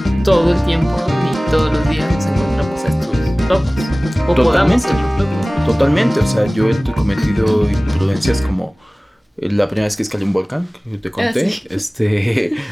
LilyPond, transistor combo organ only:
\new Staff \with { instrumentName = "Transistor combo organ" } { \time 4/4 \key c \minor \tempo 4 = 117 << { r1 | r2 r8 ees''8 f''8 g''8 | r1 | r1 |
r1 | } \\ { r4. r16 <ees' g'>16 <f bes ees' g'>16 r16 <f bes ees' g'>16 r8 <f bes ees' bes'>8. | r4. r16 <ees' f'>16 <f bes ees' g'>16 r16 <f bes ees' f'>16 r8 <f bes ees' g'>8. | <f bes ees' g'>8 r8. <f bes ees' g'>8 r8. <f bes ees' f'>8 r8 <f bes ees' f'>8 | r8. <f bes ees' g'>8 r8 <f bes ees' bes'>8 r8. <f bes ees' g'>8 r8 |
<f bes ees' g'>8 r2. r8 | } >> }